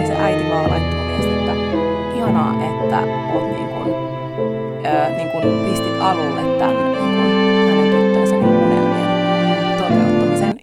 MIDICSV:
0, 0, Header, 1, 6, 480
1, 0, Start_track
1, 0, Key_signature, 0, "minor"
1, 0, Tempo, 1060071
1, 1026, Time_signature, 6, 3, 24, 8
1, 2464, Tempo, 1003344
1, 3424, Tempo, 981997
1, 4924, End_track
2, 0, Start_track
2, 0, Title_t, "Violin"
2, 0, Program_c, 0, 40
2, 61, Note_on_c, 0, 75, 67
2, 309, Note_on_c, 0, 74, 68
2, 316, Note_off_c, 0, 75, 0
2, 788, Note_on_c, 0, 71, 59
2, 795, Note_off_c, 0, 74, 0
2, 1024, Note_on_c, 0, 69, 54
2, 1031, Note_off_c, 0, 71, 0
2, 1742, Note_off_c, 0, 69, 0
2, 2223, Note_on_c, 0, 76, 66
2, 2455, Note_on_c, 0, 74, 77
2, 2462, Note_off_c, 0, 76, 0
2, 2940, Note_off_c, 0, 74, 0
2, 2942, Note_on_c, 0, 72, 72
2, 3175, Note_on_c, 0, 74, 76
2, 3183, Note_off_c, 0, 72, 0
2, 3654, Note_on_c, 0, 72, 69
2, 3662, Note_off_c, 0, 74, 0
2, 3901, Note_off_c, 0, 72, 0
2, 3908, Note_on_c, 0, 71, 70
2, 4141, Note_on_c, 0, 74, 75
2, 4148, Note_off_c, 0, 71, 0
2, 4624, Note_on_c, 0, 77, 68
2, 4631, Note_off_c, 0, 74, 0
2, 4924, Note_off_c, 0, 77, 0
2, 4924, End_track
3, 0, Start_track
3, 0, Title_t, "Violin"
3, 0, Program_c, 1, 40
3, 0, Note_on_c, 1, 69, 47
3, 280, Note_off_c, 1, 69, 0
3, 300, Note_on_c, 1, 68, 47
3, 1025, Note_on_c, 1, 64, 40
3, 1032, Note_off_c, 1, 68, 0
3, 2369, Note_off_c, 1, 64, 0
3, 3187, Note_on_c, 1, 69, 66
3, 3887, Note_off_c, 1, 69, 0
3, 3911, Note_on_c, 1, 67, 65
3, 4631, Note_on_c, 1, 65, 57
3, 4638, Note_off_c, 1, 67, 0
3, 4873, Note_on_c, 1, 67, 54
3, 4880, Note_off_c, 1, 65, 0
3, 4924, Note_off_c, 1, 67, 0
3, 4924, End_track
4, 0, Start_track
4, 0, Title_t, "Grand piano"
4, 0, Program_c, 2, 0
4, 0, Control_c, 2, 64, 127
4, 0, Note_on_c, 2, 41, 50
4, 0, Note_on_c, 2, 57, 37
4, 0, Note_on_c, 2, 75, 39
4, 46, Note_off_c, 2, 57, 0
4, 46, Note_off_c, 2, 75, 0
4, 60, Note_on_c, 2, 63, 34
4, 63, Note_on_c, 2, 75, 37
4, 279, Note_off_c, 2, 63, 0
4, 281, Note_off_c, 2, 75, 0
4, 284, Note_off_c, 2, 41, 0
4, 298, Note_on_c, 2, 40, 43
4, 308, Control_c, 2, 64, 0
4, 394, Control_c, 2, 64, 127
4, 536, Note_on_c, 2, 56, 34
4, 537, Note_on_c, 2, 71, 38
4, 762, Note_off_c, 2, 56, 0
4, 763, Note_off_c, 2, 71, 0
4, 781, Note_on_c, 2, 64, 32
4, 783, Note_on_c, 2, 71, 35
4, 1007, Note_off_c, 2, 40, 0
4, 1007, Note_off_c, 2, 64, 0
4, 1008, Note_off_c, 2, 71, 0
4, 1024, Note_on_c, 2, 45, 40
4, 1033, Control_c, 2, 64, 0
4, 1105, Control_c, 2, 64, 127
4, 1267, Note_on_c, 2, 57, 31
4, 1271, Note_on_c, 2, 72, 35
4, 1487, Note_off_c, 2, 57, 0
4, 1489, Note_off_c, 2, 72, 0
4, 1506, Note_on_c, 2, 64, 30
4, 1509, Note_on_c, 2, 72, 34
4, 1725, Note_off_c, 2, 64, 0
4, 1726, Note_off_c, 2, 72, 0
4, 1744, Note_on_c, 2, 64, 29
4, 1745, Note_on_c, 2, 72, 33
4, 1963, Note_off_c, 2, 64, 0
4, 1964, Note_off_c, 2, 72, 0
4, 1981, Note_on_c, 2, 57, 32
4, 1983, Note_on_c, 2, 72, 34
4, 2205, Note_off_c, 2, 57, 0
4, 2206, Note_off_c, 2, 72, 0
4, 2222, Note_on_c, 2, 64, 31
4, 2223, Note_on_c, 2, 72, 32
4, 2445, Note_off_c, 2, 45, 0
4, 2446, Note_off_c, 2, 64, 0
4, 2446, Note_off_c, 2, 72, 0
4, 2458, Note_on_c, 2, 45, 50
4, 2460, Note_on_c, 2, 57, 39
4, 2463, Note_on_c, 2, 64, 40
4, 2463, Note_on_c, 2, 72, 39
4, 2473, Control_c, 2, 64, 0
4, 2565, Control_c, 2, 64, 127
4, 3884, Note_off_c, 2, 45, 0
4, 3885, Note_off_c, 2, 57, 0
4, 3887, Note_off_c, 2, 64, 0
4, 3887, Note_off_c, 2, 72, 0
4, 3895, Note_on_c, 2, 45, 48
4, 3899, Note_on_c, 2, 65, 40
4, 3901, Note_on_c, 2, 59, 38
4, 3903, Note_on_c, 2, 71, 37
4, 3916, Control_c, 2, 64, 0
4, 4004, Control_c, 2, 64, 127
4, 4601, Note_off_c, 2, 45, 0
4, 4603, Note_off_c, 2, 65, 0
4, 4604, Note_off_c, 2, 59, 0
4, 4605, Note_off_c, 2, 71, 0
4, 4619, Note_on_c, 2, 45, 46
4, 4619, Note_on_c, 2, 59, 35
4, 4620, Note_on_c, 2, 65, 38
4, 4623, Note_on_c, 2, 71, 37
4, 4924, Note_off_c, 2, 45, 0
4, 4924, Note_off_c, 2, 59, 0
4, 4924, Note_off_c, 2, 65, 0
4, 4924, Note_off_c, 2, 71, 0
4, 4924, End_track
5, 0, Start_track
5, 0, Title_t, "Viola"
5, 0, Program_c, 3, 41
5, 2458, Note_on_c, 3, 60, 59
5, 3905, Note_on_c, 3, 62, 56
5, 3913, Note_off_c, 3, 60, 0
5, 4624, Note_off_c, 3, 62, 0
5, 4627, Note_on_c, 3, 62, 56
5, 4861, Note_off_c, 3, 62, 0
5, 4866, Note_on_c, 3, 57, 60
5, 4924, Note_off_c, 3, 57, 0
5, 4924, End_track
6, 0, Start_track
6, 0, Title_t, "Cello"
6, 0, Program_c, 4, 42
6, 0, Note_on_c, 4, 51, 49
6, 294, Note_on_c, 4, 47, 47
6, 301, Note_off_c, 4, 51, 0
6, 1017, Note_off_c, 4, 47, 0
6, 1020, Note_on_c, 4, 48, 41
6, 2348, Note_off_c, 4, 48, 0
6, 2469, Note_on_c, 4, 52, 50
6, 3171, Note_off_c, 4, 52, 0
6, 3194, Note_on_c, 4, 55, 56
6, 3907, Note_on_c, 4, 53, 49
6, 3914, Note_off_c, 4, 55, 0
6, 4633, Note_on_c, 4, 50, 52
6, 4640, Note_off_c, 4, 53, 0
6, 4924, Note_off_c, 4, 50, 0
6, 4924, End_track
0, 0, End_of_file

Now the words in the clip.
Ja se äiti vaan laittoi mun viesti, että ihanaa, että oot niin kun, äh, niin kun pistit alulle tämän niin kun, hänen tyttönsä niin unelmien Mm. toteuttamisen.